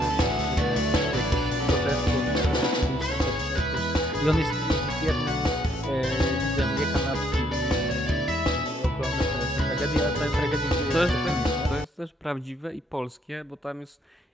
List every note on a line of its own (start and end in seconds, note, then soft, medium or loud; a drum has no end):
0.00 0.17 D2 loud
0.00 0.10 D3 medium
0.00 0.10 F#3 medium
0.00 0.13 F#4 medium
0.00 0.13 A4 medium
0.00 0.13 D5 medium
0.00 0.13 E5 medium
0.00 0.20 A5 loud
0.00 open hi-hat medium
0.09 0.28 F#3 medium
0.09 0.28 A3 medium
0.09 0.20 C#4 medium
0.09 0.27 E4 medium
0.09 0.19 A4 medium
0.18 0.36 A1 medium
0.18 0.55 D4 medium
0.18 0.31 F#4 loud
0.18 0.55 G#4 medium
0.18 0.31 A4 medium
0.18 0.32 D5 medium
0.18 0.31 E5 loud
0.18 0.59 F#5 medium
0.18 kick loud
0.18 snare loud
0.18 hi-hat pedal medium
0.18 ride medium
0.28 0.55 D3 medium
0.28 0.56 F#3 medium
0.28 0.56 A3 medium
0.28 0.57 E4 medium
0.38 0.54 D2 medium
0.38 0.50 F#4 medium
0.38 0.50 A4 medium
0.38 0.51 D5 medium
0.38 0.50 E5 medium
0.38 open hi-hat medium
0.56 0.85 D3 medium
0.56 0.73 D3 loud
0.56 0.85 F#3 medium
0.56 0.85 A3 medium
0.56 0.75 A3 medium
0.56 0.84 E4 medium
0.56 0.69 F#4 medium
0.56 0.74 F#4 medium
0.56 0.70 A4 medium
0.56 0.70 D5 medium
0.56 0.95 D5 medium
0.56 0.70 F#5 medium
0.56 kick loud
0.56 hi-hat pedal medium
0.56 ride medium
0.76 1.08 D2 loud
0.76 0.95 A3 medium
0.76 0.94 F#4 medium
0.76 0.88 F#4 medium
0.76 0.88 A4 medium
0.76 0.88 D5 medium
0.76 0.88 F#5 medium
0.76 open hi-hat medium
0.85 1.12 D3 medium
0.85 1.13 F#3 medium
0.85 1.13 A3 medium
0.85 1.13 E4 medium
0.94 1.13 D4 medium
0.94 1.07 F#4 loud
0.94 1.13 A4 medium
0.94 1.07 A4 medium
0.94 1.13 C#5 medium
0.94 1.07 D5 medium
0.94 1.07 E5 loud
0.94 kick loud
0.94 snare loud
0.94 ride medium
1.13 1.30 A1 medium
1.13 1.31 D3 medium
1.13 1.31 F#3 medium
1.13 1.33 A3 medium
1.13 1.32 D4 medium
1.13 1.33 E4 medium
1.13 1.26 F#4 medium
1.13 1.26 A4 medium
1.13 1.31 B4 medium
1.13 2.45 D5 medium
1.13 1.26 D5 medium
1.13 1.26 F#5 medium
1.13 open hi-hat medium
1.31 1.48 B1 loud
1.31 1.60 B2 medium
1.31 1.60 F#3 medium
1.31 1.59 B3 medium
1.31 1.59 D4 medium
1.31 1.58 D4 medium
1.31 1.45 F#4 loud
1.31 1.59 B4 medium
1.31 1.45 B4 medium
1.31 1.45 D5 medium
1.31 1.45 F#5 loud
1.31 kick loud
1.31 hi-hat pedal medium
1.31 ride medium
1.51 1.67 B1 loud
1.51 1.63 F#4 medium
1.51 1.64 B4 medium
1.51 1.64 D5 medium
1.51 1.64 F#5 medium
1.51 open hi-hat medium
1.60 1.78 F#3 medium
1.60 1.78 B3 medium
1.60 1.70 C#4 medium
1.60 1.78 D4 medium
1.60 1.69 A4 medium
1.69 2.05 B3 medium
1.69 1.82 F#4 loud
1.69 2.05 G#4 medium
1.69 1.82 B4 loud
1.69 1.82 D5 loud
1.69 1.82 F#5 loud
1.69 kick loud
1.69 snare loud
1.69 ride medium
1.79 2.05 B2 medium
1.79 2.06 F#3 medium
1.79 2.06 B3 medium
1.79 2.07 D4 medium
1.88 2.04 B1 medium
1.88 2.02 F#4 medium
1.88 2.02 B4 medium
1.88 2.07 D5 medium
1.88 2.02 F#5 loud
1.88 open hi-hat medium
2.06 2.34 B2 medium
2.06 2.23 B2 loud
2.06 2.34 F#3 medium
2.06 2.34 B3 medium
2.06 2.27 B3 medium
2.06 2.33 D4 medium
2.06 2.25 F#4 medium
2.06 2.20 F#4 medium
2.06 2.20 B4 medium
2.06 2.20 D5 medium
2.06 2.26 F#5 medium
2.06 kick loud
2.06 snare medium
2.26 2.58 D2 medium
2.26 2.45 A3 medium
2.26 2.45 F#4 medium
2.26 2.39 F#4 medium
2.26 2.39 B4 medium
2.26 2.39 D5 medium
2.26 2.39 F#5 loud
2.26 2.44 G#5 medium
2.34 2.63 B2 medium
2.34 2.63 F#3 medium
2.34 2.64 B3 medium
2.34 2.63 D4 medium
2.34 snare medium
2.45 2.64 D4 medium
2.45 2.57 F#4 loud
2.45 2.64 A4 medium
2.45 2.58 B4 loud
2.45 2.58 D5 loud
2.45 2.57 F#5 loud
2.45 2.63 A5 medium
2.45 kick loud
2.53 snare medium
2.63 2.83 B2 medium
2.63 2.83 F#3 medium
2.63 2.83 B3 medium
2.63 2.83 D4 medium
2.63 2.77 F#4 medium
2.63 2.81 B4 medium
2.63 2.77 B4 medium
2.63 2.77 D5 medium
2.63 2.77 F#5 loud
2.63 2.82 B5 medium
2.63 snare loud
2.73 snare loud
2.83 2.99 C#2 medium
2.83 3.10 E4 medium
2.83 3.09 B4 medium
2.83 kick medium
2.83 closed hi-hat medium
3.02 3.18 C#2 medium
3.02 3.60 C#5 medium
3.02 open hi-hat medium
3.11 3.21 C#4 medium
3.11 3.20 A4 medium
3.20 3.36 G#1 medium
3.20 3.56 B3 medium
3.20 3.56 G#4 medium
3.20 kick loud
3.20 snare loud
3.20 closed hi-hat medium
3.39 3.71 C#2 medium
3.39 open hi-hat medium
3.55 3.76 G#3 medium
3.55 3.75 E4 medium
3.55 3.74 B4 medium
3.55 kick medium
3.55 closed hi-hat medium
3.75 4.09 E2 medium
3.75 3.96 G#3 medium
3.75 3.95 E4 medium
3.75 4.13 B4 medium
3.75 open hi-hat medium
3.95 4.15 B3 medium
3.95 4.14 G#4 medium
3.95 kick loud
3.95 snare loud
3.95 closed hi-hat medium
4.13 4.31 A1 medium
4.13 4.33 D4 medium
4.13 4.32 G#4 medium
4.13 4.32 B4 medium
4.13 open hi-hat medium
4.32 4.49 B1 medium
4.32 4.60 D4 medium
4.32 4.50 A4 medium
4.32 4.60 B4 medium
4.32 kick loud
4.32 closed hi-hat medium
4.50 4.72 B1 medium
4.50 4.90 B4 medium
4.50 open hi-hat medium
4.62 4.72 C#4 soft
4.62 4.71 A4 medium
4.70 4.87 F#1 medium
4.70 5.07 B3 medium
4.70 5.07 G#4 medium
4.70 kick loud
4.70 snare loud
4.70 closed hi-hat medium
4.88 5.06 B1 medium
4.88 5.08 C#5 medium
4.88 open hi-hat medium
5.08 5.25 B2 medium
5.08 5.28 B3 medium
5.08 5.26 F#4 medium
5.08 5.28 D5 medium
5.08 kick medium
5.08 closed hi-hat medium
5.27 5.59 B1 medium
5.27 5.47 A3 medium
5.27 5.46 F#4 medium
5.27 5.62 F#5 medium
5.27 open hi-hat medium
5.45 5.65 B3 medium
5.45 5.65 G#4 medium
5.45 kick loud
5.45 snare loud
5.45 closed hi-hat medium
5.64 5.97 A1 medium
5.64 5.84 C#4 medium
5.64 5.83 A4 medium
5.64 kick loud
5.64 open hi-hat medium
5.83 6.10 E4 medium
5.83 6.10 B4 medium
5.83 closed hi-hat medium
6.03 6.19 A1 medium
6.03 6.61 C#5 medium
6.03 open hi-hat medium
6.11 6.21 C#4 medium
6.11 6.21 A4 medium
6.20 6.37 E2 medium
6.20 6.57 C#4 medium
6.20 6.57 G#4 medium
6.20 kick loud
6.20 snare loud
6.20 closed hi-hat medium
6.40 6.56 A1 medium
6.40 open hi-hat medium
6.58 6.75 A2 medium
6.58 6.77 G#3 medium
6.58 6.76 E4 medium
6.58 6.77 B4 medium
6.58 kick medium
6.58 closed hi-hat medium
6.77 7.10 E2 medium
6.77 6.97 G#3 medium
6.77 6.96 E4 medium
6.77 7.14 B4 medium
6.77 open hi-hat medium
6.95 7.15 C#4 medium
6.95 7.15 G#4 medium
6.95 kick loud
6.95 snare loud
6.95 closed hi-hat medium
7.14 7.31 C#2 medium
7.14 7.34 D4 medium
7.14 7.33 G#4 medium
7.14 7.33 B4 medium
7.14 open hi-hat medium
7.33 7.50 D2 medium
7.33 7.61 D4 medium
7.33 7.38 A4 medium
7.33 7.61 B4 medium
7.33 kick medium
7.33 closed hi-hat medium
7.52 7.69 D2 medium
7.52 7.89 D5 medium
7.52 open hi-hat medium
7.62 7.72 C#4 soft
7.62 7.72 A4 medium
7.71 7.88 A1 medium
7.71 8.07 A3 medium
7.71 8.07 F#4 medium
7.71 kick loud
7.71 snare loud
7.71 closed hi-hat medium
7.90 8.07 D2 medium
7.90 8.07 C#5 medium
7.90 open hi-hat medium
8.07 8.25 D3 medium
8.07 8.28 A3 medium
8.07 8.27 E4 medium
8.07 8.28 D5 medium
8.07 kick loud
8.07 closed hi-hat medium
8.28 8.60 E2 medium
8.28 8.47 G#3 medium
8.28 8.46 E4 medium
8.28 8.66 E5 medium
8.28 open hi-hat medium
8.46 8.66 D4 medium
8.46 8.65 G#4 medium
8.46 kick loud
8.46 snare loud
8.46 closed hi-hat medium
8.65 8.85 C#4 soft
8.65 8.84 A4 medium
8.65 open hi-hat medium
8.84 9.00 C#2 medium
8.84 9.11 E4 medium
8.84 9.11 B4 medium
8.84 kick medium
8.84 closed hi-hat medium
9.03 9.19 C#2 medium
9.03 9.61 C#5 medium
9.03 open hi-hat medium
9.13 9.23 C#4 medium
9.13 9.22 A4 medium
9.20 9.38 G#1 medium
9.20 9.58 B3 medium
9.20 9.58 G#4 medium
9.20 kick loud
9.20 snare loud
9.20 closed hi-hat medium
9.40 9.57 C#2 medium
9.40 open hi-hat medium
9.59 9.76 C#3 loud
9.59 9.77 G#3 medium
9.59 9.76 E4 medium
9.59 9.76 B4 medium
9.59 kick medium
9.59 closed hi-hat medium
9.78 10.10 C#2 medium
9.78 9.97 G#3 medium
9.78 9.97 E4 medium
9.78 10.16 B4 medium
9.78 open hi-hat medium
9.96 10.16 B3 medium
9.96 10.15 G#4 medium
9.96 kick loud
9.96 snare loud
9.96 closed hi-hat medium
10.15 10.34 A1 medium
10.15 10.34 D4 soft
10.15 10.34 G#4 medium
10.15 10.33 B4 medium
10.15 open hi-hat medium
10.34 10.51 B1 loud
10.34 10.61 D4 medium
10.34 10.52 A4 medium
10.34 10.61 B4 medium
10.34 kick loud
10.34 closed hi-hat medium
10.53 10.69 B1 medium
10.53 10.92 B4 medium
10.53 open hi-hat medium
10.62 10.73 C#4 medium
10.62 10.71 A4 medium
10.71 10.88 F#1 medium
10.71 11.08 B3 medium
10.71 11.07 G#4 medium
10.71 kick loud
10.71 snare loud
10.90 11.07 B1 medium
10.90 11.08 C#5 medium
10.90 open hi-hat medium
11.08 11.25 B2 medium
11.08 11.29 B3 medium
11.08 11.26 F#4 medium
11.08 11.29 D5 medium
11.08 kick medium
11.08 closed hi-hat medium
11.27 11.67 D2 medium
11.27 11.47 A3 medium
11.27 11.46 F#4 medium
11.27 11.63 F#5 medium
11.27 open hi-hat medium
11.45 11.66 B3 medium
11.45 11.65 G#4 medium
11.45 kick loud
11.45 snare loud
11.45 closed hi-hat medium
11.65 11.84 A1 medium
11.65 11.84 C#4 soft
11.65 11.84 A4 medium
11.65 kick medium
11.65 open hi-hat medium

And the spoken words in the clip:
jakieś, e, jakieś protesty, jakieś sprawy publiczne też. też. I on jest jakby biernym widzem, je kanapki i, i, i ogląda te, te tragedie, a te tragedie dzieje to też, też w nim, nie? To jest też prawdziwe i polskie, bo tam jest